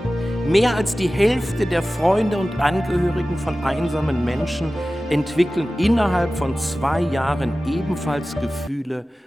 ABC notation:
X:1
M:4/4
L:1/16
Q:1/4=83
K:Bb
V:1 name="Felt piano"
B8 z6 f2- | f4 e4 d2 c6 | B6 d8 d2 |]
V:2 name="Clean electric guitar"
B,,2 D4 B,2 D2 A2 B,2 A2 | [D,A]2 E F G A C2 F2 A2 C2 A2 | [E,G]2 D2 G2 B,2 D2 G2 B,2 G2 |]
V:3 name="Ambient pad"
[B,Fda]16 | [D,A,C]16 | [E,B,DG]16 |]
V:4 name="Picked electric bass" clef=bass
B,,,3 B,,,3 C,,2 B,,,6 C,,2 | D,,3 D,,3 E,,2 D,,8 | E,,3 E,,3 F,,2 E,,6 E,,2 |]